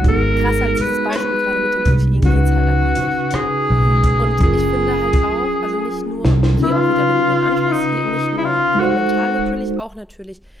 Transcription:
0.02 fingered electric bass G#1, tine electric piano G#3 D#4 F#4, kick, closed hi-hat
0.07 tine electric piano B3 G#4, tenor saxophone A#4
0.77 muted fingered electric bass stroke, closed hi-hat
0.81 tenor saxophone B4
1.09 tenor saxophone C#5, closed hi-hat
1.16 tenor saxophone B4, cross-stick
1.85 fingered electric bass C2, kick, closed hi-hat
2.21 fingered electric bass C#2, tine electric piano C#3 C#4 D#4, kick, closed hi-hat
2.25 tenor saxophone F#4, tine electric piano F#4 B4
2.95 muted fingered electric bass stroke, closed hi-hat
3.31 tenor saxophone G#4, muted fingered electric bass stroke, cross-stick, closed hi-hat
3.70 fingered electric bass B1
4.04 kick, closed hi-hat
4.39 fingered electric bass F#1, tine electric piano F#3 C#4 F4, kick, closed hi-hat
4.43 tenor saxophone G#4, tine electric piano G#4 A#4
5.13 muted fingered electric bass stroke, kick, closed hi-hat
6.25 fingered electric bass C2, snare
6.43 snare
6.57 tine electric piano C#3 C#4 D#4
6.63 tine electric piano F4 A#4, tenor saxophone F4
6.71 tine electric piano B4
7.72 tenor saxophone D#4
8.37 tenor saxophone E4
8.44 tenor saxophone F4
8.75 tine electric piano G#3 D#4 F#4
8.80 tenor saxophone F#4, tine electric piano A4 C5

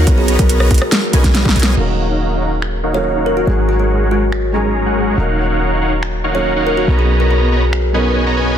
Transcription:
0.05 808-style bass B1, felt piano F#3 B3 C#4 D#4, supersaw synth B3 B4 C#5 D#5 A#5, kick, closed hi-hat
0.09 felt piano A#4
0.18 kalimba G#4
0.28 closed hi-hat
0.39 808-style bass B1, supersaw synth B3 B4 C#5 D#5 A#5, kalimba A#4, kick, closed hi-hat
0.49 kalimba A#4, closed hi-hat
0.60 cross-stick
0.71 808-style bass B1, supersaw synth B3 B4 C#5 D#5 A#5, kick, closed hi-hat
0.74 closed hi-hat
0.78 cross-stick, closed hi-hat
0.92 snare, closed hi-hat
1.11 808-style bass B1, felt piano F#3 B3 C#4 D#4, supersaw synth B3 B4 C#5 D#5 G#5, closed hi-hat
1.15 felt piano A#4
1.24 kick, snare, closed hi-hat
1.35 snare, closed hi-hat
1.45 808-style bass B1, supersaw synth B3 B4 C#5 D#5 A#5, kick, snare
1.56 808-style bass B1, supersaw synth B3 B4 C#5 D#5 G#5, closed hi-hat
1.59 snare, closed hi-hat
1.63 closed hi-hat
1.75 808-style bass D#1, felt piano F#3 A#3 C#4 D#4, supersaw synth D#4 A#4 C#5 F5 F#5, crash
1.79 felt piano A#4
2.09 supersaw synth D#4 A#4 C#5 F5 F#5
2.41 supersaw synth D#4 A#4 C#5 F5 F#5
2.62 finger snap
2.83 supersaw synth D#4 A#4 C#5 F5 F#5
2.92 felt piano F#3 A#3 C#4 D#4, kalimba C#5
2.97 felt piano A#4
3.16 supersaw synth D#4 A#4 C#5 F5 F#5
3.26 kalimba A#4
3.37 kalimba F#4
3.45 808-style bass G#1, felt piano F#3 G#3 C#4 D#4 G#4, supersaw synth G#3 G#4 A#4 C#5 F#5, kalimba F#4
3.69 kalimba F#4
3.79 supersaw synth G#3 G#4 A#4 C#5 F#5, kalimba F#4
4.11 supersaw synth G#3 G#4 A#4 C#5 F#5, kalimba F#4
4.32 finger snap
4.52 felt piano F#3 G#3 C#4 D#4, supersaw synth G#3 G#4 A#4 C#5 A#5
4.56 felt piano G#4
4.86 supersaw synth G#3 G#4 A#4 C#5 F#5
5.16 808-style bass D#1, felt piano F#3 A#3 C#4 D#4 A#4, supersaw synth D#4 A#4 C#5 F5 F#5
5.50 supersaw synth D#4 A#4 C#5 F5 F#5
5.81 supersaw synth D#4 A#4 C#5 F5 F#5
6.03 finger snap
6.24 supersaw synth D#4 A#4 C#5 F5 F#5
6.33 felt piano F#3 A#3 C#4 D#4, kalimba C#5
6.37 felt piano A#4
6.56 supersaw synth D#4 A#4 C#5 F5 F#5
6.67 kalimba A#4
6.77 kalimba F#4
6.86 808-style bass B1, felt piano F#3 B3 C#4 D#4, supersaw synth B3 B4 C#5 D#5 A#5
6.90 felt piano A#4
6.99 kalimba G#4
7.20 supersaw synth B3 B4 C#5 D#5 A#5, kalimba A#4
7.31 kalimba A#4
7.52 supersaw synth B3 B4 C#5 D#5 A#5
7.73 finger snap
7.92 felt piano F#3 B3 C#4 D#4 A#4, supersaw synth B3 B4 C#5 D#5 G#5
8.26 supersaw synth B3 B4 C#5 D#5 A#5
8.37 supersaw synth B3 B4 C#5 D#5 G#5

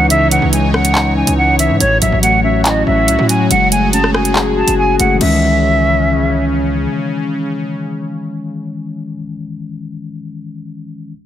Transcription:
Already playing: 808-style bass C#2, tine electric piano C#3 E3 G#3 C#4 D#4, analog synth pad E3 D#4 C#5
0.10 tine electric piano C#3, flute E5, closed hi-hat
0.31 tine electric piano E3, flute F#5, closed hi-hat
0.42 808-style bass C#2
0.53 tine electric piano G#3, flute G#5, closed hi-hat
0.74 tine electric piano C#4, flute F#5, cross-stick
0.85 closed hi-hat
0.95 tine electric piano D#4, clap
1.16 tine electric piano C#4, flute G#5
1.27 808-style bass C#2, closed hi-hat
1.38 flute F#5
1.59 tine electric piano E3, flute E5, closed hi-hat
1.70 808-style bass G#2
1.80 808-style bass A1, tine electric piano A2, analog synth pad F#3 F#4, flute C#5, closed hi-hat
2.02 808-style bass A1, tine electric piano F#3, flute E5, closed hi-hat
2.12 808-style bass A1
2.23 tine electric piano A3, flute F#5, closed hi-hat
2.44 tine electric piano C#4, flute E5
2.65 tine electric piano E4, flute D#5, clap, closed hi-hat
2.87 808-style bass A1, tine electric piano C#4, flute E5
3.08 808-style bass C2, closed hi-hat
3.19 808-style bass A2
3.29 tine electric piano F#3, flute G#5, closed hi-hat
3.51 808-style bass F#1, tine electric piano G#3, analog synth pad G#4, flute F#5, closed hi-hat
3.72 tine electric piano A3, flute G#5, closed hi-hat
3.93 tine electric piano C#4, flute A5, closed hi-hat
4.04 cross-stick
4.14 tine electric piano F#4, flute G#5, cross-stick
4.25 closed hi-hat
4.36 tine electric piano G#4, clap
4.57 tine electric piano F#4, flute A5
4.68 808-style bass F#1, closed hi-hat
4.78 flute G#5
5.00 808-style bass F#1, tine electric piano A3, flute F#5, closed hi-hat
5.15 tine electric piano E3 G#3
5.21 808-style bass C#2, analog synth pad C#3 C#4, tine electric piano C#4, flute E5, crash
5.27 tine electric piano D#3

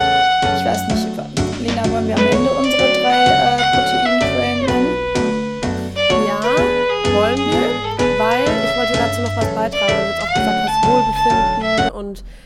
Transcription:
Already playing: upright bass E2, hollow-body jazz guitar C#3 E3 A3 C#4 A4, fiddle F#5
0.42 upright bass F#2, hollow-body jazz guitar C#3 E3 A3 C#4 A4, kick, hi-hat pedal, ride
0.74 ride
0.90 upright bass D2, hollow-body jazz guitar D3 F#3 A3 E4 F#4, kick, ride
1.37 upright bass G2, hollow-body jazz guitar D3 F#3 A3 E4 F#4, kick, hi-hat pedal, ride
1.52 snare
1.68 snare
1.84 upright bass F#2, hollow-body jazz guitar D3 F#3 A3 E4 F#4, kick, ride
2.17 fiddle B4, snare
2.31 upright bass E2, hollow-body jazz guitar D3 F#3 A3 E4 F#4, fiddle C#5, kick, hi-hat pedal, ride
2.64 fiddle D5, ride
2.78 upright bass D2, hollow-body jazz guitar D3 F#3 A3 C#4 F#4, kick, ride
3.11 fiddle F#5
3.26 upright bass C#2, hollow-body jazz guitar D3 F#3 A3 C#4 F#4, kick, hi-hat pedal, ride
3.58 fiddle F#5, ride
3.72 upright bass A1, hollow-body jazz guitar D3 F#3 A3 C#4 F#4, kick, ride
4.05 fiddle E5, muted upright bass stroke
4.21 upright bass F#1, hollow-body jazz guitar D3 F#3 A3 C#4 F#4, fiddle D5, kick, hi-hat pedal, ride
4.67 upright bass B1, hollow-body jazz guitar B2 F#3 A3 D4 F#4, fiddle B4, kick, ride
5.15 upright bass D2, hollow-body jazz guitar B2 F#3 A3 D4 F#4, kick, hi-hat pedal, ride
5.62 upright bass F#2, hollow-body jazz guitar B2 F#3 A3 D4 F#4, kick, ride
5.96 fiddle D5
6.09 upright bass D2, hollow-body jazz guitar B2 F#3 A3 D4 F#4, fiddle C#5, kick, hi-hat pedal, ride
6.42 fiddle B4, ride
6.56 upright bass E2, hollow-body jazz guitar E3 B3 D4 G#4, kick, ride
6.90 fiddle G#4
7.04 upright bass F#2, hollow-body jazz guitar E3 B3 D4 G#4, kick, hi-hat pedal, ride
7.37 fiddle G#4, ride
7.52 upright bass G#2, hollow-body jazz guitar E3 B3 D4 G#4, kick, ride
7.85 fiddle A4
7.98 upright bass B2, hollow-body jazz guitar E3 B3 D4 G#4, fiddle B4, kick, hi-hat pedal, ride
8.31 ride
8.46 upright bass A2, hollow-body jazz guitar C#3 E3 A3 C#4 A4, fiddle E5, kick, ride
8.94 upright bass G2, hollow-body jazz guitar C#3 E3 A3 C#4 A4, kick, hi-hat pedal, ride
9.26 ride
9.41 upright bass F#2, hollow-body jazz guitar C#3 E3 A3 C#4 A4, kick, ride
9.73 fiddle D5, muted upright bass stroke
9.88 upright bass E2, hollow-body jazz guitar C#3 E3 A3 C#4 A4, fiddle E5, kick, hi-hat pedal, ride
10.20 fiddle F#5, ride
10.35 upright bass D2, hollow-body jazz guitar D3 F#3 A3 C#4 F#4, kick, ride
10.67 fiddle A5
10.83 upright bass C#2, hollow-body jazz guitar D3 F#3 A3 C#4 F#4, kick, hi-hat pedal, ride
11.14 fiddle A5
11.30 upright bass B1, hollow-body jazz guitar D3 F#3 A3 C#4 F#4, kick, ride
11.62 fiddle E5
11.77 upright bass A1, hollow-body jazz guitar D3 F#3 A3 C#4 F#4, fiddle F#5, kick, hi-hat pedal, ride

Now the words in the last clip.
Ich weiß nicht, Lena, wollen wir am Ende unsere drei äh, Proteinquellen nennen? Ja, wollen wir. Okay. Weil ich wollte dazu noch was beitragen, weil du jetzt auch gesagt hast, Wohlbefinden und